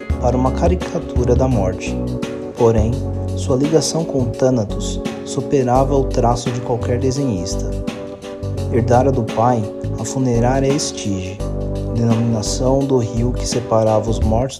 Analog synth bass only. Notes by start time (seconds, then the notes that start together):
0.10 C#2
1.01 C#2
1.16 C#2
1.51 B1
1.72 B1
1.87 B1
2.78 G1
2.93 F#1
4.19 G#1
4.69 F#1
5.75 G1
6.66 F#1
6.81 F#1
7.37 G1
7.51 G1
8.43 G1
8.57 F#1
9.84 G#1
10.34 F#1
11.40 G1
12.31 F#1
12.46 F#1
13.02 G1
13.16 G1
14.07 G1
14.22 F#1